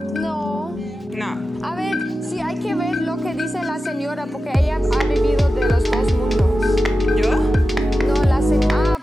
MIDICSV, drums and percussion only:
0, 0, Header, 1, 2, 480
1, 0, Start_track
1, 0, Tempo, 461538
1, 887, Time_signature, 4, 2, 24, 8
1, 9307, End_track
2, 0, Start_track
2, 0, Title_t, "Drums"
2, 163, Note_on_c, 9, 75, 35
2, 267, Note_off_c, 9, 75, 0
2, 2001, Note_on_c, 9, 75, 56
2, 2088, Note_off_c, 9, 75, 0
2, 2088, Note_on_c, 9, 75, 32
2, 2192, Note_off_c, 9, 75, 0
2, 3049, Note_on_c, 9, 75, 45
2, 3153, Note_off_c, 9, 75, 0
2, 3529, Note_on_c, 9, 75, 44
2, 3633, Note_off_c, 9, 75, 0
2, 3770, Note_on_c, 9, 75, 30
2, 3874, Note_off_c, 9, 75, 0
2, 4008, Note_on_c, 9, 75, 33
2, 4112, Note_off_c, 9, 75, 0
2, 4726, Note_on_c, 9, 36, 117
2, 4830, Note_off_c, 9, 36, 0
2, 5122, Note_on_c, 9, 42, 57
2, 5204, Note_on_c, 9, 26, 102
2, 5226, Note_off_c, 9, 42, 0
2, 5308, Note_off_c, 9, 26, 0
2, 5364, Note_on_c, 9, 42, 32
2, 5468, Note_off_c, 9, 42, 0
2, 5603, Note_on_c, 9, 36, 103
2, 5604, Note_on_c, 9, 42, 56
2, 5707, Note_off_c, 9, 36, 0
2, 5708, Note_off_c, 9, 42, 0
2, 5843, Note_on_c, 9, 75, 66
2, 5926, Note_on_c, 9, 36, 102
2, 5929, Note_off_c, 9, 75, 0
2, 5929, Note_on_c, 9, 75, 39
2, 6030, Note_off_c, 9, 36, 0
2, 6033, Note_off_c, 9, 75, 0
2, 6086, Note_on_c, 9, 42, 61
2, 6168, Note_on_c, 9, 26, 101
2, 6190, Note_off_c, 9, 42, 0
2, 6272, Note_off_c, 9, 26, 0
2, 6323, Note_on_c, 9, 36, 60
2, 6327, Note_on_c, 9, 42, 45
2, 6427, Note_off_c, 9, 36, 0
2, 6431, Note_off_c, 9, 42, 0
2, 6564, Note_on_c, 9, 42, 57
2, 6646, Note_on_c, 9, 36, 120
2, 6668, Note_off_c, 9, 42, 0
2, 6750, Note_off_c, 9, 36, 0
2, 6889, Note_on_c, 9, 75, 50
2, 6993, Note_off_c, 9, 75, 0
2, 7045, Note_on_c, 9, 42, 59
2, 7126, Note_on_c, 9, 26, 110
2, 7149, Note_off_c, 9, 42, 0
2, 7230, Note_off_c, 9, 26, 0
2, 7282, Note_on_c, 9, 42, 31
2, 7365, Note_on_c, 9, 75, 52
2, 7386, Note_off_c, 9, 42, 0
2, 7469, Note_off_c, 9, 75, 0
2, 7521, Note_on_c, 9, 42, 60
2, 7606, Note_on_c, 9, 75, 37
2, 7625, Note_off_c, 9, 42, 0
2, 7710, Note_off_c, 9, 75, 0
2, 7843, Note_on_c, 9, 36, 107
2, 7847, Note_on_c, 9, 75, 39
2, 7947, Note_off_c, 9, 36, 0
2, 7951, Note_off_c, 9, 75, 0
2, 8000, Note_on_c, 9, 42, 59
2, 8083, Note_on_c, 9, 26, 108
2, 8104, Note_off_c, 9, 42, 0
2, 8187, Note_off_c, 9, 26, 0
2, 8241, Note_on_c, 9, 42, 47
2, 8326, Note_on_c, 9, 26, 60
2, 8345, Note_off_c, 9, 42, 0
2, 8430, Note_off_c, 9, 26, 0
2, 8482, Note_on_c, 9, 42, 58
2, 8564, Note_on_c, 9, 36, 126
2, 8586, Note_off_c, 9, 42, 0
2, 8668, Note_off_c, 9, 36, 0
2, 8963, Note_on_c, 9, 42, 58
2, 9047, Note_on_c, 9, 26, 115
2, 9067, Note_off_c, 9, 42, 0
2, 9151, Note_off_c, 9, 26, 0
2, 9204, Note_on_c, 9, 42, 32
2, 9307, Note_off_c, 9, 42, 0
2, 9307, End_track
0, 0, End_of_file